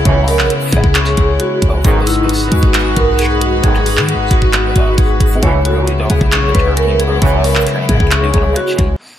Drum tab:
HH |x-o-x-x-x-x-x-x-|x-x-x-x-x-x-x-x-|x-o-x-x-x-x-x-x-|x-x-x-x-x-x-x-x-|
CP |---x----x-------|--------x-------|---x----x-------|--------x-------|
BD |o-----oo--o---o-|o------o--o-----|o-----oo--o-o-o-|o------o--o-----|

HH |x-o-x-x-x-x-x-x-|
CP |---x----x-------|
BD |o-----oo--o---o-|